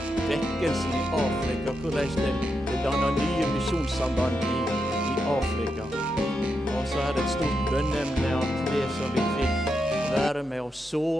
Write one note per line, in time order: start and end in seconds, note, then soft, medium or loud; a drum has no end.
0.00 0.15 E2 medium
0.00 0.16 A#3 soft
0.00 0.16 C4 soft
0.00 0.16 E4 soft
0.00 0.41 E4 medium
0.16 1.36 F2 medium
0.16 0.65 C3 medium
0.16 0.66 E3 medium
0.16 0.66 A#3 medium
0.16 0.67 C4 medium
0.16 0.67 E4 medium
0.16 high bongo soft
0.16 low bongo medium
0.16 high conga medium
0.16 short guiro medium
0.42 0.66 C4 medium
0.42 high bongo soft
0.42 high conga medium
0.42 short guiro medium
0.67 0.91 C3 medium
0.67 0.91 D#3 medium
0.67 0.91 G#3 medium
0.67 0.92 C4 medium
0.67 0.91 C4 medium
0.67 0.90 F4 medium
0.67 high bongo medium
0.67 high conga soft
0.67 long guiro medium
0.92 1.17 G#3 soft
0.92 1.16 C4 soft
0.92 1.16 F4 soft
0.92 1.41 F4 medium
0.92 high bongo soft
0.92 high conga soft
1.17 1.41 C3 medium
1.17 1.41 D#3 medium
1.17 1.42 G#3 medium
1.17 1.42 C4 medium
1.17 1.41 F4 medium
1.17 high bongo medium
1.17 high conga medium
1.17 short guiro medium
1.42 2.13 D#2 medium
1.42 1.67 G#3 soft
1.42 1.67 C4 soft
1.42 1.66 F4 soft
1.42 1.91 G4 medium
1.42 high bongo soft
1.42 high conga soft
1.42 short guiro medium
1.67 muted steel-string acoustic guitar stroke medium
1.67 high bongo medium
1.67 high conga soft
1.67 long guiro medium
1.92 2.16 G3 soft
1.92 2.17 C#4 soft
1.92 2.16 G4 medium
1.92 2.16 A#4 medium
1.92 high conga soft
2.16 3.36 C#2 medium
2.16 2.66 D#3 medium
2.16 2.66 G3 medium
2.16 2.67 C#4 medium
2.16 2.67 G4 medium
2.16 2.42 C#5 medium
2.16 high bongo soft
2.16 low bongo medium
2.16 high conga medium
2.16 short guiro medium
2.42 high bongo soft
2.42 high conga medium
2.42 short guiro medium
2.66 2.91 C#3 medium
2.66 2.91 F3 medium
2.66 2.91 G#3 medium
2.66 2.92 C4 medium
2.66 2.91 F4 medium
2.66 high bongo medium
2.66 high conga soft
2.66 long guiro medium
2.92 3.17 G#3 soft
2.92 3.17 C4 soft
2.92 3.16 C#4 medium
2.92 3.16 F4 soft
2.92 high bongo soft
2.92 high conga soft
3.17 3.41 C#3 medium
3.17 3.42 F3 medium
3.17 3.42 G#3 medium
3.17 3.41 C4 medium
3.17 3.41 F4 medium
3.17 3.40 F4 medium
3.17 high bongo medium
3.17 high conga medium
3.17 short guiro medium
3.42 4.13 C2 medium
3.42 3.67 G#3 soft
3.42 3.91 C4 medium
3.42 3.66 C4 soft
3.42 3.66 F4 soft
3.42 high bongo soft
3.42 high conga soft
3.42 short guiro medium
3.67 muted steel-string acoustic guitar stroke medium
3.67 high bongo medium
3.67 high conga soft
3.67 long guiro medium
3.92 4.17 A#3 soft
3.92 4.17 C4 soft
3.92 4.41 E4 medium
3.92 4.16 E4 medium
3.92 high conga soft
4.17 5.36 F2 medium
4.17 4.66 C3 medium
4.17 4.66 E3 medium
4.17 4.67 A#3 medium
4.17 4.67 C4 medium
4.17 4.67 E4 medium
4.17 high bongo soft
4.17 low bongo medium
4.17 high conga medium
4.17 short guiro medium
4.42 4.66 C4 medium
4.42 high bongo soft
4.42 high conga medium
4.42 short guiro medium
4.67 4.91 C3 medium
4.67 4.92 D#3 medium
4.67 4.92 G#3 medium
4.67 4.91 C4 medium
4.67 4.92 C4 medium
4.67 4.91 F4 medium
4.67 high bongo medium
4.67 high conga soft
4.67 long guiro medium
4.92 5.17 G#3 soft
4.92 5.17 C4 soft
4.92 5.41 F4 medium
4.92 5.16 F4 soft
4.92 high bongo soft
4.92 high conga soft
5.17 5.41 C3 medium
5.17 5.42 D#3 medium
5.17 5.42 G#3 medium
5.17 5.42 C4 medium
5.17 5.41 F4 medium
5.17 high bongo medium
5.17 high conga medium
5.17 short guiro medium
5.42 6.13 D#2 medium
5.42 5.67 G#3 soft
5.42 5.67 C4 soft
5.42 5.66 F4 soft
5.42 5.91 G4 medium
5.42 high bongo soft
5.42 high conga soft
5.42 short guiro medium
5.67 muted steel-string acoustic guitar stroke medium
5.67 high bongo medium
5.67 high conga soft
5.67 long guiro medium
5.92 6.16 G3 soft
5.92 6.17 C#4 soft
5.92 6.16 G4 medium
5.92 6.16 A#4 medium
5.92 high conga soft
6.17 7.35 C#2 medium
6.17 6.66 D#3 medium
6.17 6.66 G3 medium
6.17 6.67 C#4 medium
6.17 6.67 G4 medium
6.17 6.42 C#5 medium
6.17 high bongo soft
6.17 low bongo medium
6.17 high conga medium
6.17 short guiro medium
6.42 high bongo soft
6.42 high conga medium
6.42 short guiro medium
6.67 6.91 C#3 medium
6.67 6.91 F3 medium
6.67 6.92 G#3 medium
6.67 6.92 C4 medium
6.67 6.91 F4 medium
6.67 high bongo medium
6.67 high conga soft
6.67 long guiro medium
6.92 7.17 G#3 soft
6.92 7.17 C4 soft
6.92 7.16 C#4 medium
6.92 7.16 F4 soft
6.92 high bongo soft
6.92 high conga soft
7.17 7.41 C#3 medium
7.17 7.41 F3 medium
7.17 7.42 G#3 medium
7.17 7.42 C4 medium
7.17 7.41 F4 medium
7.17 high bongo medium
7.17 high conga medium
7.17 short guiro medium
7.41 7.88 C2 medium
7.41 7.67 G#3 soft
7.41 7.90 C4 medium
7.41 7.66 C4 soft
7.41 7.66 F4 soft
7.41 high bongo soft
7.41 high conga soft
7.41 short guiro medium
7.67 muted steel-string acoustic guitar stroke medium
7.67 high bongo medium
7.67 high conga soft
7.67 long guiro medium
7.91 8.15 E2 medium
7.91 8.16 A#3 soft
7.91 8.16 C4 soft
7.91 8.40 E4 medium
7.91 8.16 E4 soft
7.91 high conga soft
8.16 9.35 F2 medium
8.16 8.65 C3 medium
8.16 8.66 E3 medium
8.16 8.66 A#3 medium
8.16 8.66 C4 medium
8.16 8.66 E4 medium
8.16 high bongo soft
8.16 low bongo medium
8.16 high conga medium
8.16 short guiro medium
8.41 8.65 C4 medium
8.41 high bongo soft
8.41 high conga medium
8.41 short guiro medium
8.66 8.90 C3 medium
8.66 8.91 D#3 medium
8.66 8.91 G#3 medium
8.66 9.15 C4 medium
8.66 8.91 C4 medium
8.66 8.90 F4 medium
8.66 high bongo medium
8.66 high conga soft
8.66 long guiro medium
8.91 9.16 G#3 soft
8.91 9.16 C4 soft
8.91 9.16 F4 soft
8.91 high conga soft
9.16 9.40 C3 medium
9.16 9.41 D#3 medium
9.16 9.41 G#3 medium
9.16 9.41 C4 medium
9.16 9.65 F4 medium
9.16 9.40 F4 medium
9.16 high bongo medium
9.16 high conga loud
9.16 short guiro medium
9.41 10.12 D#2 medium
9.41 9.66 G#3 soft
9.41 9.66 C4 soft
9.41 9.65 F4 medium
9.41 9.70 F5 medium
9.41 high conga soft
9.41 short guiro medium
9.67 9.91 C#5 medium
9.67 10.19 D#5 medium
9.67 muted steel-string acoustic guitar stroke medium
9.67 high bongo medium
9.67 high conga soft
9.67 long guiro medium
9.91 10.16 G3 soft
9.91 10.16 C#4 soft
9.91 10.15 G4 medium
9.91 10.28 G4 medium
9.91 high conga soft
10.16 10.28 C#2 medium
10.16 10.28 D#3 medium
10.16 10.28 G3 medium
10.16 10.28 C#4 medium
10.16 10.28 G4 medium
10.16 10.28 G5 loud
10.16 high bongo medium
10.16 low bongo medium
10.16 high conga medium
10.16 short guiro medium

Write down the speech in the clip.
vekkelsen i Afrika, hvordan det, det danner nye misjonssamband i, i Afrika. Og så er det et stort bønneemne at det som vi fikk være med og så,